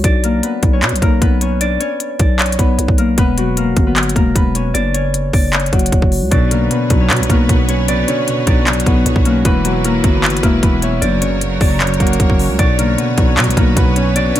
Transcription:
Already playing: C#4 F#4 C#5
0.04 B1 D4 D5, kick, closed hi-hat
0.24 A#3 A#4, closed hi-hat
0.43 B3 B4, closed hi-hat
0.63 B1, kick, closed hi-hat
0.73 C#4 C#5
0.82 B2, clap, closed hi-hat
0.89 B1, closed hi-hat
0.96 closed hi-hat
1.02 B1 A#3 A#4, kick, closed hi-hat
1.22 B1 B3 B4, kick, closed hi-hat
1.41 C#4 C#5, closed hi-hat
1.61 D4 D5, closed hi-hat
1.80 C#4 C#5, closed hi-hat
2.00 closed hi-hat
2.19 B1 D4 D5, kick, closed hi-hat
2.39 C#4 C#5, clap, closed hi-hat
2.46 closed hi-hat
2.52 closed hi-hat
2.59 B1 B3 B4, kick, closed hi-hat
2.79 B1, closed hi-hat
2.88 B1, kick
2.98 A#3 A#4, closed hi-hat
3.18 E1 B3 B4, kick, closed hi-hat
3.38 F#3 F#4, closed hi-hat
3.57 A#3 A#4, closed hi-hat
3.77 G1, kick, closed hi-hat
3.87 B3 B4
3.96 clap, closed hi-hat
4.03 closed hi-hat
4.09 closed hi-hat
4.16 E1 A#3 A#4, kick, closed hi-hat
4.35 E1 B3 B4, kick, closed hi-hat
4.55 C#4 C#5, closed hi-hat
4.74 F#1 D4 D5, closed hi-hat
4.94 C#4 C#5, closed hi-hat
5.14 closed hi-hat
5.33 F#1 D4 D5, kick, open hi-hat
5.53 C#4 C#5, clap, closed hi-hat
5.60 closed hi-hat
5.66 closed hi-hat
5.73 F#1 F#3 F#4, kick, closed hi-hat
5.79 closed hi-hat
5.86 closed hi-hat
5.92 F#1, kick, closed hi-hat
6.02 F#1, kick
6.12 open hi-hat
6.22 C#2
6.31 B1 B2 B3 D4 F#4 B4 C#5 D5, kick, closed hi-hat
6.51 D3 A#3 A#4, closed hi-hat
6.71 B2 B3 B4, closed hi-hat
6.90 B1 F#3, kick, closed hi-hat
7.01 C#4 C#5
7.10 B2, clap, closed hi-hat
7.16 B1, closed hi-hat
7.23 closed hi-hat
7.30 B1 A#3 B3 A#4, kick, closed hi-hat
7.49 B1 B2 B3 B4, kick, closed hi-hat
7.68 C#4 C#5, closed hi-hat
7.88 B2 D4 D5, closed hi-hat
8.08 D3 C#4 C#5, closed hi-hat
8.28 B2, closed hi-hat
8.47 B1 F#3 D4 D5, kick, closed hi-hat
8.67 B2 C#4 C#5, clap, closed hi-hat
8.73 closed hi-hat
8.80 closed hi-hat
8.86 B1 B3 B4, kick, closed hi-hat
9.05 B1 B2, closed hi-hat
9.16 B1, kick
9.25 A#3 C#4 A#4, closed hi-hat
9.45 E1 E3 B3 E4 B4, kick, closed hi-hat
9.65 F#3 F#4, closed hi-hat
9.84 E3 A#3 A#4, closed hi-hat
10.04 G1 B3, kick, closed hi-hat
10.14 B3 B4
10.24 E3, clap, closed hi-hat
10.30 closed hi-hat
10.37 closed hi-hat
10.43 E1 A#3 E4 A#4, kick, closed hi-hat
10.63 E1 E3 B3 B4, kick, closed hi-hat
10.82 C#4 C#5 E5, closed hi-hat
11.01 F#1 F#2 F#3 D4 F#4 A#4 C#5 D5, closed hi-hat
11.22 C#3 C#4 C#5, closed hi-hat
11.41 F#2, closed hi-hat
11.61 F#1 F#3 D4 D5, kick, open hi-hat
11.80 F#2 C#4 C#5, clap, closed hi-hat
11.87 closed hi-hat
11.94 closed hi-hat
12.00 F#1 F#3 A#3 F#4, kick, closed hi-hat
12.07 closed hi-hat
12.13 closed hi-hat
12.20 F#1 F#2, kick, closed hi-hat
12.30 F#1, kick
12.39 C#4, open hi-hat
12.49 C#2
12.59 B1 B2 B3 D4 F#4 B4 D5, kick, closed hi-hat
12.78 D3 A#3 A#4, closed hi-hat
12.98 B2 B3 B4, closed hi-hat
13.18 B1 F#3, kick, closed hi-hat
13.28 C#4 C#5
13.37 B2, clap, closed hi-hat
13.44 B1, closed hi-hat
13.50 closed hi-hat
13.57 B1 A#3 B3 A#4, kick, closed hi-hat
13.77 B1 B2 B3 B4, kick, closed hi-hat
13.96 C#4 C#5, closed hi-hat
14.16 B2 D4 D5, closed hi-hat
14.35 D3 C#5, closed hi-hat

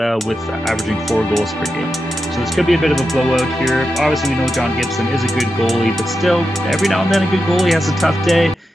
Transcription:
0.21 E2 E3 D4 G4, closed hi-hat
0.67 closed hi-hat
0.79 closed hi-hat
1.08 closed hi-hat
1.37 closed hi-hat
1.66 closed hi-hat
1.94 closed hi-hat
2.11 closed hi-hat
2.17 closed hi-hat
2.23 closed hi-hat
2.52 E4, closed hi-hat
2.98 closed hi-hat
3.10 closed hi-hat
3.38 closed hi-hat
3.67 closed hi-hat
3.96 closed hi-hat
4.25 closed hi-hat
4.48 closed hi-hat
4.54 closed hi-hat
4.82 G2 B3, closed hi-hat
5.28 closed hi-hat
5.40 closed hi-hat
5.69 closed hi-hat
5.98 closed hi-hat
6.56 closed hi-hat
6.73 closed hi-hat
6.79 closed hi-hat
6.85 closed hi-hat
7.14 closed hi-hat
7.59 closed hi-hat
7.71 closed hi-hat
8.00 closed hi-hat
8.29 closed hi-hat

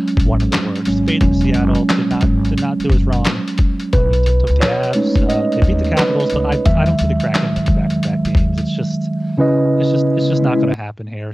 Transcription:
Already playing: F#3 G#3 C#4
0.08 closed hi-hat
0.17 A1, kick, closed hi-hat
0.40 closed hi-hat
0.52 snare, clap, closed hi-hat
0.76 closed hi-hat
0.85 G#1 F#3 G#3 C#4, closed hi-hat
1.08 closed hi-hat
1.21 E1 F#3 G#3 C#4, kick, closed hi-hat
1.41 closed hi-hat
1.54 F#1, closed hi-hat
1.75 closed hi-hat
1.89 snare, clap, closed hi-hat
2.11 muted upright bass stroke, closed hi-hat
2.21 G#1, kick, closed hi-hat
2.45 closed hi-hat
2.58 closed hi-hat
2.79 muted upright bass stroke, closed hi-hat
2.90 F#1, kick, closed hi-hat
3.13 closed hi-hat
3.25 snare, clap, closed hi-hat
3.48 closed hi-hat
3.58 kick, closed hi-hat
3.80 closed hi-hat
3.93 B1 B4, kick, closed hi-hat
4.13 closed hi-hat
4.26 closed hi-hat
4.47 C#2, closed hi-hat
4.60 C#5, snare, clap, closed hi-hat
4.83 closed hi-hat
4.93 G#3 A3 C#4 D#4, closed hi-hat
5.16 kick, closed hi-hat
5.29 D#5, closed hi-hat
5.52 closed hi-hat
5.62 D#2, kick, closed hi-hat
5.84 closed hi-hat
5.97 B4, snare, clap, closed hi-hat
6.20 closed hi-hat
6.30 C#2, closed hi-hat
6.52 closed hi-hat
6.65 E2 D#3 F#3 G#3 E5, kick, closed hi-hat
6.86 closed hi-hat
6.99 D#2, closed hi-hat
7.20 closed hi-hat
7.35 snare, clap, closed hi-hat
7.56 muted upright bass stroke, closed hi-hat
7.66 E2 D#3 F#3 G#3, kick, closed hi-hat
7.90 closed hi-hat
8.03 closed hi-hat
8.25 muted upright bass stroke, closed hi-hat
8.35 D#2, kick, closed hi-hat
8.58 closed hi-hat
9.38 C#3 G#3 B3 C#4 E4 B4 D#5

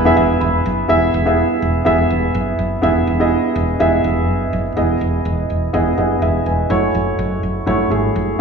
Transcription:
Already playing: E1 B3 E4 G#4 B4 E5
0.05 B3 E4 G#4 E5
0.17 E1 E5
0.40 E1 B5
0.66 F#1
0.88 E1 B3 E4 G#4 E5
1.14 E1
1.26 B3 E4 G#4 E5
1.62 E1
1.85 E1 B3 E4 G#4 E5
2.10 E1
2.35 F#1
2.59 F#1
2.82 E1 B3 E4 G#4 E5
3.07 E1
3.20 B3 E4 G#4 D#5
3.55 E1
3.80 E1 B3 E4 G#4 E5
4.04 E1
4.28 F#1
4.53 F#1
4.76 E1 B3 E4 G#4 D#5
5.01 E1
5.25 E1
5.50 E1
5.73 E1 B3 E4 G#4 D#5
5.97 F#1 B3 E4 G#4 D#5
6.22 E1 G#4 E5
6.46 E1 B4 G#5
6.69 F#1 A3 E4 F#4 C#5
6.95 F#1
7.19 F#1
7.43 F#1
7.66 F#1 A3 E4 F#4 C#5
7.90 G#1 A3 E4 F#4 G#4
8.16 F#1

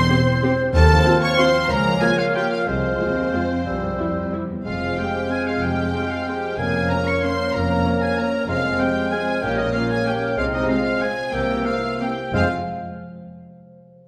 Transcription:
Already playing: E3 C4 G4 C5 C6 G6
0.10 C4 G4 C5
0.27 G4
0.43 C4 G4 C5
0.59 G4
0.73 D#2 D#3 C4 A4 C5 A5 F6
0.89 F3
1.03 C4 F4
1.21 C5 C#5 C#6
1.38 C4 F4 C5 C6
1.69 C#2 C#3 A#3 A#4 C#5 A#5
1.85 F3
2.00 A#3 F4 G#4 G#5
2.18 F4 F5
2.34 A#3 F4 G4 G5
2.51 F4 A#4 F5
2.66 C2 C3 G#3 C4 C5 F6
2.83 F3
2.99 D#2 G#3 F4
3.18 G#4
3.34 F2 G#3 F4
3.51 G#4
3.66 C2 G2 C3 G3 E6
3.83 G3
3.98 F2 G3 E4
4.17 C5
4.33 G3 E4 G4
4.50 E2 C5
4.64 F1 F2 G#3 C4 F4 C5 F5 F6
4.83 G#3
4.98 G#3 C4 F4 G4 G5
5.15 C5
5.30 G#3 C4 G#4 G#5
5.47 F4 C5 F5
5.62 F1 F2 G4 G5
5.77 G#3
5.93 G#3 C4 F4
6.09 F4 C5 F5
6.25 G#3 C4 G4 G#4 G5
6.43 C5
6.57 F1 F2 A#3 C#4 G#4 C#5 G#5 F6
6.74 A#3
6.89 A#3 C#4 F4 A#4 A#5
7.06 C#5 C#6
7.23 A#3 C#4 C5 C6
7.40 C#5
7.53 F1 F2 A#4 A#5
7.69 A#3
7.85 A#3 C#4 F4
8.01 G#4 C#5 G#5
8.17 A#3 C#4 A#4 A#5
8.33 C#5
8.47 F1 F2 G#3 C4 F4 C5 F5 F6
8.64 G#3
8.79 G#3 C4 F4 G4 G5
8.96 C5
9.11 G#3 C4 G#4 G#5
9.27 C5
9.42 A#1 A#2 A#3 C#4 G4 C#5 G5
9.56 A#3 D#4 D#5
9.72 A#3 C#4 F4 F5
9.89 G#4 C#5 G#5
10.05 A#3 C#4 G4 G5
10.23 C#5
10.36 C2 C3 G#3 C4 F4 C5 F5 F6
10.52 G#3 D#4 D#5
10.68 G#3 C4 F4 F5
10.85 C5
11.01 G#3 C4 G#4 G#5
11.17 C5
11.32 C2 C3 E3 A#3 G4 G5 E6
11.48 A#3
11.65 A#3 C4 E4 F4 F5
11.99 A#3 C4 G4 A#4 G5
12.17 C5
12.30 F1 F2 F3 G#3 C4 F4 C5
12.34 F2 C4 F4 C5 F5 F6

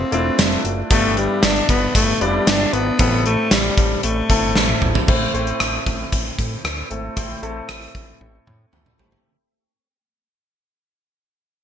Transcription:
Already playing: A3 C4 D4 E4 F4 B4 D5
0.12 E1 A3 C4 D4 E4 F4 D5, closed hi-hat
0.38 F1, snare, closed hi-hat, tambourine
0.65 F#1, closed hi-hat
0.90 G1 G2 A3 B3 D4 E4 G4 D5, kick, closed hi-hat
1.17 G3, closed hi-hat
1.43 G1 D4, snare, closed hi-hat, tambourine
1.56 closed hi-hat
1.69 G1 B3, kick, closed hi-hat
1.95 G1 A3, kick, closed hi-hat
2.20 F1 G3 B3 D4 E4 F4 D5, closed hi-hat
2.28 G4
2.47 G1 D4, snare, closed hi-hat, tambourine
2.73 G#1 B3, closed hi-hat
2.99 A1 A2 B3 C4 E4 A4, kick, closed hi-hat
3.26 A3, closed hi-hat
3.51 A1 G3, snare, closed hi-hat, tambourine
3.77 A1, kick, closed hi-hat
4.03 A1 A3, closed hi-hat
4.29 G1 C4 E4 A4, kick, closed hi-hat
4.56 A1, snare
4.69 high tom
4.82 G#1, mid tom
4.95 floor tom
5.08 A1 A2 A3 C4 E4 C5, kick, crash
5.34 A1 A3 C4 E4 C5, closed hi-hat
5.47 closed hi-hat
5.60 A1, cross-stick, closed hi-hat
5.86 A1, kick, closed hi-hat
6.12 A1, kick, closed hi-hat
6.39 A2, kick, closed hi-hat
6.65 D2, cross-stick, closed hi-hat
6.90 G#1 A3 C4 E4 A4, closed hi-hat
7.16 A1 A2 A3 C4 E4 C5, kick, closed hi-hat
7.42 A1 A3 C4 E4 A4, closed hi-hat
7.69 A1, cross-stick, closed hi-hat
7.82 closed hi-hat
7.95 A1, kick, closed hi-hat
8.21 A1, high tom
8.47 A2, mid tom
8.73 D2, mid tom
8.86 mid tom
8.99 G#1 A3 C4 E4 G4, floor tom
9.12 floor tom

